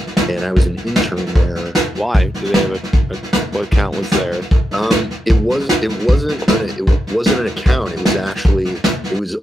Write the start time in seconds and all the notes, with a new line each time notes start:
0.07 snare
0.17 snare, hi-hat pedal
0.37 snare
0.56 kick, snare
0.77 snare
0.86 snare
0.96 snare, hi-hat pedal
1.16 snare
1.26 snare
1.36 kick, snare
1.55 snare
1.65 snare
1.75 snare, hi-hat pedal
1.95 snare
2.15 kick, snare
2.34 snare
2.44 snare
2.54 snare, hi-hat pedal
2.74 snare
2.83 snare
2.93 kick, snare
3.13 snare
3.23 snare
3.33 snare, hi-hat pedal
3.52 snare
3.62 snare
3.72 kick, snare
3.92 snare
4.02 snare
4.12 snare, hi-hat pedal
4.32 snare
4.41 snare
4.51 kick, snare
4.71 snare
4.81 snare
4.91 snare, hi-hat pedal
5.11 snare
5.30 kick, snare
5.50 snare
5.60 snare
5.69 snare, hi-hat pedal
5.89 snare
5.99 snare
6.09 kick, snare
6.29 snare
6.38 snare
6.48 snare, hi-hat pedal
6.68 snare
6.87 kick, snare
7.07 snare
7.26 snare, hi-hat pedal
7.46 snare
7.56 snare
7.65 kick, snare
7.85 snare
7.96 snare
8.05 snare, hi-hat pedal
8.25 snare
8.35 snare
8.45 kick, snare
8.65 snare
8.75 snare
8.84 snare, hi-hat pedal
9.04 snare
9.14 snare